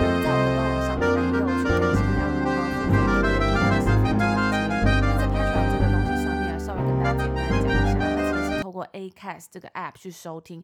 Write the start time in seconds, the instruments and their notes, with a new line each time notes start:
Already playing: bandoneon C5 D#5
0.00 grand piano F2 F3 A3 C4 A4, upright bass F2, bandoneon C4 F4 A4
0.22 upright bass C2, grand piano C2 C3 F3 A3 C4 A4, bandoneon C4 F4 A4
0.95 upright bass F2, grand piano F2 D3 F3 A#3 C4 F4, bandoneon C4 D4 A#4
1.01 bandoneon A#4 D5
1.16 bandoneon G#4 C5
1.32 bandoneon G4 A#4
1.47 bandoneon F4 C5
1.64 bandoneon C4 A#4 D5
1.68 grand piano F2 D3 F3 A#3 C4 F4, upright bass F2, bandoneon D4 A#4
1.81 bandoneon A#4 D5
1.92 upright bass G1, grand piano G1 G2 D3 G3 C4 G4, bandoneon C4 D4 G4
1.96 bandoneon C5
2.15 grand piano D2 D3 G3 C4, upright bass D2, bandoneon C4 D4 G4
2.19 grand piano G4
2.45 bandoneon G4 C5
2.71 upright bass E1, grand piano E2
2.78 upright bass F1, grand piano F2
2.84 upright bass F#1, grand piano F#2 E3
2.89 grand piano G1 G2 A#3 C4 G4, upright bass G1, bandoneon C4 E4 G4 A#4
2.93 bandoneon C5
3.06 bandoneon A#4 D5
3.23 bandoneon C5 E5
3.40 bandoneon E5 G5
3.55 bandoneon D5 F5
3.61 grand piano G1 G2 E3 A#3 C4 G4, upright bass G1, bandoneon C4 E4 A#4
3.70 bandoneon C5 E5
3.85 upright bass G#1, grand piano G#1 G#2 D#3 G#3 C4 F4, bandoneon D#4 F4 G#4 C5 F5
4.04 bandoneon D#5 G5
4.09 upright bass G#1, grand piano G#1 G#2 D#3 G#3 C4 F4, bandoneon D#4 F4 G#4
4.20 bandoneon F5 G#5
4.36 bandoneon C5 F5
4.51 bandoneon D#5 G5
4.70 bandoneon F5 G#5
4.81 upright bass G1, grand piano G1 G2 D#3 G3 C4, bandoneon C4 D#4 G4
4.85 grand piano G4, bandoneon D#5 G5
5.02 bandoneon D5 F5
5.18 bandoneon C5 D#5
5.34 bandoneon D#5 G5
5.55 upright bass G1, grand piano G1 G2 D#3 G3 C4 G4, bandoneon C4 D#4 G4
5.79 upright bass G1, grand piano G1 G2 D3 G3 B3 G4, bandoneon B3 D4 G4
6.03 grand piano D2 D3 G3 B3 G4, bandoneon B3 D4 G4
6.75 upright bass C2, grand piano C2 C3 D#3 A#3 C4, bandoneon C4 D#4 A#4
6.79 grand piano G4
7.04 bandoneon D5 F5
7.18 bandoneon D#5 G5
7.36 bandoneon G5 A#5
7.49 upright bass G1, grand piano G1 G2 D#3 A#3 C4 G4, bandoneon C4 D#4 A#4 G#5 C6
7.67 bandoneon G5 A#5
7.73 upright bass G1, grand piano G1 G2 D3 G3 B3 G4, bandoneon B3 D4 G4
7.83 bandoneon F5 G#5
7.97 upright bass D2, grand piano D2 D3 G3 B3 G4, bandoneon B3 D4 G4 G5
8.02 bandoneon D#5
8.16 bandoneon C5 D#5
8.32 bandoneon D5 F5
8.48 upright bass C2, bandoneon D#5 G5
8.54 grand piano C2
8.58 upright bass C#2, grand piano C#2